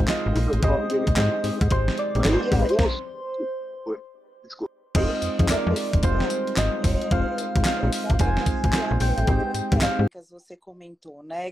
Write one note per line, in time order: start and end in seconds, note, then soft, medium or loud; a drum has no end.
0.00 0.09 G#3 loud
0.00 0.09 D#4 medium
0.00 0.09 F4 medium
0.00 0.64 A#4 medium
0.00 0.64 C5 loud
0.00 0.32 F5 loud
0.08 0.54 G#3 loud
0.08 0.55 D#4 medium
0.08 0.55 F4 medium
0.08 0.55 D#5 loud
0.08 snare loud
0.08 clap medium
0.08 closed hi-hat medium
0.26 0.33 G#1 medium
0.36 0.48 A#1 medium
0.36 open hi-hat medium
0.53 0.60 A1 medium
0.53 closed hi-hat medium
0.62 0.75 G#1 loud
0.62 0.78 G#3 medium
0.62 1.08 G#3 medium
0.62 0.78 C4 medium
0.62 0.78 D#4 medium
0.62 1.09 D#4 medium
0.62 0.78 G4 medium
0.62 1.09 G4 medium
0.62 1.09 C5 medium
0.62 1.73 D#5 loud
0.62 kick loud
0.62 closed hi-hat medium
0.89 1.05 G#3 medium
0.89 1.05 C4 medium
0.89 1.05 D#4 medium
0.89 1.05 G4 medium
0.89 closed hi-hat medium
1.07 1.14 A#1 medium
1.07 kick loud
1.07 closed hi-hat medium
1.16 1.29 G#2 loud
1.16 1.62 G#3 medium
1.16 1.63 D#4 medium
1.16 1.63 G4 medium
1.16 1.63 C5 medium
1.16 snare loud
1.16 clap medium
1.16 closed hi-hat medium
1.43 1.51 G#2 soft
1.43 1.59 G#3 medium
1.43 1.59 C4 medium
1.43 1.59 D#4 medium
1.43 1.59 G4 medium
1.43 open hi-hat medium
1.61 1.68 G#2 medium
1.61 kick loud
1.61 closed hi-hat medium
1.70 1.90 G#1 loud
1.70 2.16 G#3 medium
1.70 2.17 D#4 medium
1.70 2.17 G4 medium
1.70 2.17 C5 medium
1.70 1.98 C5 loud
1.70 kick loud
1.70 closed hi-hat medium
1.88 snare medium
1.98 2.57 D5 loud
1.98 closed hi-hat medium
2.15 2.22 A#1 medium
2.15 2.23 G#3 medium
2.15 2.24 C4 medium
2.15 2.24 D#4 medium
2.15 2.24 G4 medium
2.15 closed hi-hat soft
2.24 2.37 G#1 medium
2.24 2.71 G#3 medium
2.24 2.71 D#4 medium
2.24 2.71 G4 medium
2.24 2.34 B4 medium
2.24 snare loud
2.24 clap medium
2.24 closed hi-hat medium
2.33 2.74 C5 loud
2.51 2.64 A1 loud
2.51 2.67 G#3 medium
2.51 2.67 C4 medium
2.51 2.67 D#4 medium
2.51 2.67 G4 medium
2.51 kick medium
2.51 open hi-hat medium
2.62 2.72 B4 medium
2.69 4.42 C5 loud
2.69 closed hi-hat medium
2.79 kick loud
2.79 snare medium
4.95 5.07 F1 loud
4.95 5.10 G#3 medium
4.95 5.41 G#3 medium
4.95 5.10 C4 medium
4.95 5.41 C4 medium
4.95 5.11 D#4 medium
4.95 5.41 D#4 medium
4.95 5.11 F4 medium
4.95 5.41 F4 medium
4.95 5.41 C5 medium
4.95 5.52 D#5 loud
4.95 kick loud
4.95 closed hi-hat medium
4.95 crash loud
5.22 5.29 F2 soft
5.22 closed hi-hat medium
5.22 tambourine medium
5.39 5.46 F2 medium
5.39 5.48 G#3 medium
5.39 5.48 C4 medium
5.39 5.48 D#4 medium
5.39 5.48 F4 medium
5.39 kick loud
5.39 closed hi-hat medium
5.49 5.56 F2 soft
5.49 5.95 G#3 medium
5.49 5.95 C4 medium
5.49 5.95 D#4 medium
5.49 5.95 F4 medium
5.49 5.95 A#4 medium
5.49 6.06 D5 medium
5.49 snare loud
5.49 clap loud
5.49 closed hi-hat medium
5.49 tambourine loud
5.66 5.73 F2 loud
5.66 5.75 G#3 medium
5.66 5.75 C4 medium
5.66 5.75 D#4 medium
5.66 5.75 F4 medium
5.76 open hi-hat medium
5.76 tambourine medium
5.93 6.00 F1 medium
5.93 kick loud
5.93 closed hi-hat medium
6.03 6.22 F1 loud
6.03 6.12 G3 medium
6.03 6.49 C4 medium
6.03 6.49 D#4 medium
6.03 6.49 F4 medium
6.03 6.60 C5 loud
6.03 6.50 C5 medium
6.03 kick loud
6.03 closed hi-hat medium
6.03 tambourine medium
6.10 6.52 G#3 medium
6.20 snare medium
6.30 closed hi-hat medium
6.30 tambourine medium
6.47 closed hi-hat medium
6.57 6.70 G#1 medium
6.57 7.03 G#3 medium
6.57 7.03 C4 medium
6.57 7.03 D#4 medium
6.57 7.03 F4 medium
6.57 7.04 C5 medium
6.57 7.14 D#5 loud
6.57 snare loud
6.57 clap medium
6.57 closed hi-hat medium
6.57 tambourine medium
6.84 6.96 F#1 loud
6.84 kick medium
6.84 open hi-hat medium
6.84 tambourine medium
7.01 closed hi-hat medium
7.11 7.24 F1 loud
7.11 7.27 G#3 medium
7.11 7.57 G#3 medium
7.11 7.27 C4 medium
7.11 7.57 C4 medium
7.11 7.27 D#4 medium
7.11 7.57 D#4 medium
7.11 7.27 F4 medium
7.11 7.58 F4 medium
7.11 7.58 C5 medium
7.11 7.66 F5 loud
7.11 kick loud
7.11 closed hi-hat medium
7.38 closed hi-hat medium
7.38 tambourine medium
7.55 7.62 G#1 medium
7.55 7.64 G#3 medium
7.55 7.64 C4 medium
7.55 7.64 D#4 medium
7.55 7.64 F4 medium
7.55 kick loud
7.55 closed hi-hat medium
7.65 8.11 G#3 medium
7.65 8.11 C4 medium
7.65 8.11 D#4 medium
7.65 8.12 F4 medium
7.65 8.12 C5 medium
7.65 8.16 F5 loud
7.65 snare loud
7.65 clap medium
7.65 closed hi-hat medium
7.65 tambourine medium
7.82 7.90 A#1 medium
7.82 7.91 G#3 medium
7.82 7.91 C4 medium
7.82 7.91 D#4 medium
7.82 7.91 F4 medium
7.92 open hi-hat medium
7.92 tambourine medium
8.10 8.17 G#1 medium
8.10 kick loud
8.10 closed hi-hat medium
8.19 8.39 F1 loud
8.19 8.65 G#3 medium
8.19 8.65 C4 medium
8.19 8.65 D#4 medium
8.19 8.66 F4 medium
8.19 8.66 C5 medium
8.19 8.97 G#5 loud
8.19 kick loud
8.19 closed hi-hat medium
8.19 tambourine medium
8.37 snare medium
8.46 kick medium
8.46 closed hi-hat medium
8.46 tambourine medium
8.64 8.71 G#1 loud
8.64 kick medium
8.64 closed hi-hat medium
8.73 9.19 G#3 medium
8.73 9.19 C4 medium
8.73 9.19 D#4 medium
8.73 9.20 F4 medium
8.73 9.20 C5 medium
8.73 snare loud
8.73 clap medium
8.73 closed hi-hat medium
8.73 tambourine medium
8.91 8.98 A#1 loud
9.00 9.13 A#1 loud
9.00 9.78 G5 loud
9.00 open hi-hat medium
9.00 tambourine medium
9.18 9.25 A1 medium
9.18 closed hi-hat medium
9.27 9.40 G#1 loud
9.27 9.43 G#3 medium
9.27 9.73 G#3 medium
9.27 9.43 C4 medium
9.27 9.73 C4 medium
9.27 9.43 D#4 medium
9.27 9.74 D#4 medium
9.27 9.43 G4 medium
9.27 9.74 G4 medium
9.27 9.74 C5 medium
9.27 kick loud
9.27 closed hi-hat medium
9.54 9.62 G#2 soft
9.54 closed hi-hat medium
9.54 tambourine medium
9.72 9.79 G#2 medium
9.72 9.80 G#3 medium
9.72 9.80 C4 medium
9.72 9.81 D#4 medium
9.72 9.81 G4 medium
9.72 kick loud
9.72 closed hi-hat medium
9.81 9.89 G#2 medium
9.81 10.08 G#3 medium
9.81 10.08 C4 medium
9.81 10.08 D#4 medium
9.81 10.08 G4 medium
9.81 10.08 C5 medium
9.81 10.08 F5 loud
9.81 snare loud
9.81 clap medium
9.81 closed hi-hat medium
9.81 tambourine loud
9.99 10.06 G#2 medium
9.99 10.07 G#3 medium
9.99 10.07 C4 medium
9.99 10.08 D#4 medium
9.99 10.08 G4 medium